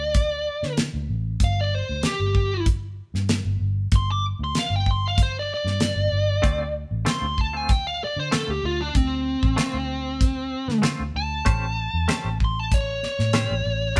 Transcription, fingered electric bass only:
Already playing: D2
0.63 D3
0.94 D2
1.09 A1
1.41 G1
1.89 D2
2.20 G1
3.14 G2
3.45 G1
3.60 G1
3.92 G1
4.39 D2
4.70 G1
5.65 G2
5.96 G1
6.12 G1
6.44 D2
6.91 A1
7.22 D2
8.16 D3
8.48 D2
8.63 D2
8.95 D2
9.43 A1
9.74 D2
10.68 D3
11.00 D2
11.15 D2
11.47 A1
11.93 E2
12.24 A1
13.19 A2
13.50 A1
13.65 A1

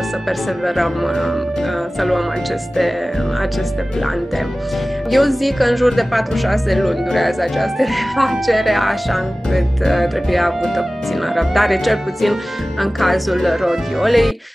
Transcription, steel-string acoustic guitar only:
0.36 C#3 E3 A3 C#4 G4
0.75 D3 F3 C4 D4 A4
1.14 D3 F3 C4 D4 A4
1.56 D3 F3 C4 D4 A4
1.95 D3 F3 C4 D4 A4
2.36 D3 F3 C4 D4 A4
2.74 D3 F3 C4 D4 A4
3.13 D3 F3 A#3 D4 G4
3.53 D3 F3 A#3 D4 G4
3.92 D3 F3 A#3 D4 G4
4.32 D3 F3 B3 D4 G4
4.72 D3 F3 B3 D4 G4
5.11 D3 F3 B3 D4 G4
5.50 C3 G3 A#3 D#4 G4
5.90 C3 G3 A#3 D#4 G4
6.31 C3 G3 A#3 D#4 G4
6.70 D3 A3 C4 F#4 A4
7.09 D3 A3 C4 F#4 A4
7.48 D3 A3 C4 F#4 A4
7.88 G3 B3 E4 G4
8.27 G3 B3 E4 G4
8.67 G3 B3 E4 G4
9.05 D3 F3 A#3 D4 G#4
9.44 D3 F3 A#3 D4 G#4
9.84 D3 F3 A#3 D4 G#4
10.24 D#3 G3 A#3 D4 G4
10.63 D#3 G3 A#3 D4 G4
11.02 D#3 G3 A#3 D4 G4
11.41 D3 A3 C4 F#4 A4
11.79 D3 A3 C4 F#4 A4
12.19 D3 A3 C4 F#4 A4
12.58 D3 F3 C4 D4 A4
12.98 D3 F3 C4 D4 A4
13.39 D3 F3 C4 D4 A4
13.78 D#3 F#3 C4 D#4 G#4
14.17 D#3 F#3 C4 D#4 G#4

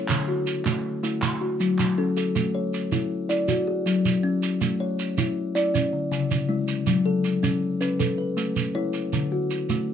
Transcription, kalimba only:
Already playing: C#5
0.09 D3
0.28 F#4
0.66 A3
1.03 A3 E4
1.41 F#4
1.60 F#3
1.98 C#4 A4
2.17 A4
2.35 A3
2.55 C#5
2.92 E4
3.29 E4 D5
3.48 F#4
3.67 G#4
3.86 F#3
4.23 C#4
4.61 A3
4.80 C#5
5.18 E4
5.55 E4 D5
5.74 C#4
5.93 D3
6.12 C#3
6.49 G#3 E4
6.87 F#3
7.06 A4
7.43 C#4
7.81 C#4 B4
7.99 A4
8.18 B4
8.37 A3
8.75 E4 C#5
9.13 D3
9.32 F#4
9.70 A3

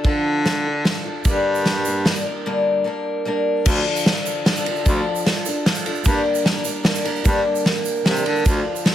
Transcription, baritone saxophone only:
0.05 D3
1.25 G2
3.66 D2
4.86 D2
6.06 G2
7.25 G2
8.05 C3
8.25 D3
8.46 D2

